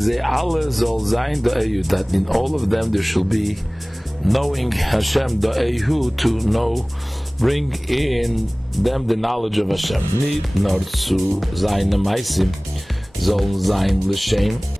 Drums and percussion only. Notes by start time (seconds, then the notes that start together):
0.00 shaker
0.12 shaker
0.37 shaker
0.50 shaker
0.61 shaker
0.86 shaker
0.99 shaker
1.11 shaker
1.35 shaker
1.48 shaker
1.60 shaker
1.84 shaker
1.97 shaker
2.09 shaker
2.33 shaker
2.46 shaker
2.58 shaker
2.82 shaker
2.97 shaker
3.08 shaker
3.32 shaker
3.45 shaker
3.56 shaker
3.81 shaker
3.94 shaker
4.06 shaker
4.30 shaker
4.43 shaker
4.54 shaker
4.80 shaker
4.92 shaker
5.04 shaker
5.28 shaker
5.42 shaker
5.53 shaker
5.78 shaker
5.90 shaker
6.02 shaker
6.26 shaker
6.40 shaker
6.52 shaker
6.76 shaker
6.89 shaker
7.00 shaker
7.26 shaker
7.38 shaker
7.50 shaker
7.74 shaker
7.87 shaker
7.99 shaker
8.24 shaker
8.37 shaker
8.48 shaker
8.73 shaker
8.85 shaker
9.71 high tom
9.84 snare
9.95 kick, closed hi-hat, crash, shaker
10.08 closed hi-hat, shaker
10.20 open hi-hat, shaker
10.32 closed hi-hat, shaker
10.44 kick, snare, closed hi-hat, shaker
10.56 finger snap, closed hi-hat, shaker
10.69 open hi-hat, shaker
10.82 closed hi-hat, shaker
10.93 kick, closed hi-hat, shaker
11.07 shaker
11.19 open hi-hat, shaker
11.31 closed hi-hat, shaker
11.43 kick, snare, closed hi-hat, shaker
11.56 shaker
11.68 open hi-hat, shaker
11.80 closed hi-hat, shaker
11.92 kick, closed hi-hat, shaker
12.04 closed hi-hat, shaker
12.17 open hi-hat, shaker
12.29 closed hi-hat, shaker
12.41 kick, snare, closed hi-hat, shaker
12.54 finger snap, closed hi-hat, shaker
12.65 open hi-hat, shaker
12.78 closed hi-hat, shaker
12.90 kick, closed hi-hat, shaker
13.03 shaker
13.15 open hi-hat, shaker
13.27 closed hi-hat, shaker
13.39 kick, snare, closed hi-hat, shaker
13.52 shaker
13.64 open hi-hat, shaker
13.77 closed hi-hat, shaker
13.89 kick, closed hi-hat, shaker
14.02 closed hi-hat, shaker
14.13 open hi-hat, shaker
14.27 closed hi-hat, shaker
14.38 kick, snare, closed hi-hat, shaker
14.50 finger snap, closed hi-hat, shaker
14.63 open hi-hat, shaker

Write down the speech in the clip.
ze alle zol zayin that in all of them there shall be knowing Hashem da'ehu to know, bring in them the knowledge of Hashem. Nit nor zu zayin maisim zol zayin l'shem